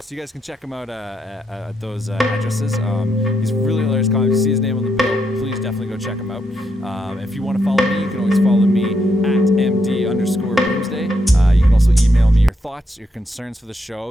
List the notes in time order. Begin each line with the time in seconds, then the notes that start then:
0.11 A3
0.70 C5
0.82 G4
1.54 B4
2.20 cross-stick
4.99 cross-stick
5.69 G3
6.21 F#4 A4
7.78 cross-stick
10.57 cross-stick
11.27 A1 A3, cabasa
11.56 G4
11.63 A1
11.97 cabasa